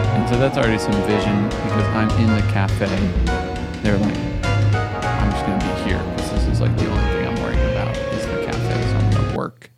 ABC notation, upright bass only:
X:1
M:4/4
L:1/8
Q:"Swing" 1/4=205
K:Bbphr
V:1 name="Upright bass" clef=bass
=B,,,2 ^C,,2 ^D,,2 ^F,,2 | B,,2 A,,2 E,, z =G,,2 | A,,2 G,,2 F,,2 E,,2 | D,,2 B,,, z (3C,, A,,, F,,, A,,,2 |
G,,,2 B,,,2 D,,2 G,,2 | F,,2 E,,2 B,,2 G,, z | [K:Bbm] F,,2 D,,2 B,,,2 D,,2 | E,,2 B,,,2 A,,,2 C,,2 |]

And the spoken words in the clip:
And so that's already some vision because I'm in the cafe. They're like, I'm just going to be here because this is like the only thing I'm worrying about is the cafe. So I'm going to work